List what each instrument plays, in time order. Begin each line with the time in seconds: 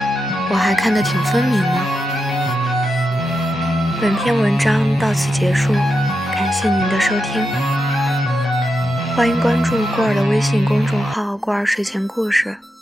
Already playing: distorted electric guitar C#2, lead electric guitar G#5
0.16 lead electric guitar F#5
0.30 distorted electric guitar F#2, lead electric guitar C#5
0.52 lead electric guitar F#5
0.71 lead electric guitar G#5
0.89 lead electric guitar F#5
1.02 distorted electric guitar C#2
1.07 lead electric guitar C#5
1.25 lead electric guitar F#5
1.42 lead electric guitar G#5
1.60 lead electric guitar F#5
1.75 distorted electric guitar C#3, lead electric guitar C#5
1.96 lead electric guitar F#5
2.13 lead electric guitar G#5
2.29 lead electric guitar F#5
2.47 distorted electric guitar B2, lead electric guitar C#5
2.67 lead electric guitar F#5
2.84 lead electric guitar E5
3.19 distorted electric guitar E2
3.54 distorted electric guitar E2
3.91 distorted electric guitar C#2
4.26 distorted electric guitar C#3
4.99 distorted electric guitar C#2
5.35 distorted electric guitar C#2
5.74 lead electric guitar G#5
5.91 lead electric guitar F#5
6.09 distorted electric guitar F#2, lead electric guitar C#5
6.26 lead electric guitar F#5
6.45 lead electric guitar G#5
6.63 lead electric guitar F#5
6.80 distorted electric guitar C#2, lead electric guitar C#5
7.00 lead electric guitar F#5
7.18 lead electric guitar G#5
7.36 lead electric guitar F#5
7.52 distorted electric guitar C#3, lead electric guitar C#5
7.73 lead electric guitar F#5
7.90 lead electric guitar G#5
8.07 lead electric guitar F#5
8.25 distorted electric guitar B2, lead electric guitar C#5
8.44 lead electric guitar F#5
8.62 lead electric guitar E5
8.98 distorted electric guitar E2
9.34 distorted electric guitar E2
9.70 distorted electric guitar C#2
10.06 distorted electric guitar C#3
10.78 distorted electric guitar C#2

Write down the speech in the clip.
我还看得挺分明呢。本篇文章到此结束，感谢您的收听，欢迎关注过儿的微信公众号“过儿睡前故事”，